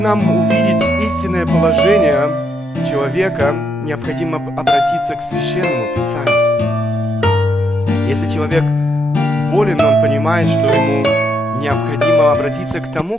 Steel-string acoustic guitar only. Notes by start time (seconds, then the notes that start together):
Already playing: A2
0.19 E3 A3 C#4 E4
0.83 E2
1.47 E3 A3 C#4 E4
2.12 C3
2.75 E3 G3 D4 E4
3.39 A#2
4.04 C3
4.67 D3
5.31 D3 A3 D4 F4
5.63 D4 F4
5.96 A#2
6.59 A2
7.23 G2
7.86 G3 A#3 D4 G4
8.51 D3
9.15 G3 A#3 D4 G4
9.78 A2
10.41 E3 A3 C#4 E4
10.74 C#4 E4
11.06 A2
11.70 A#2
12.35 C3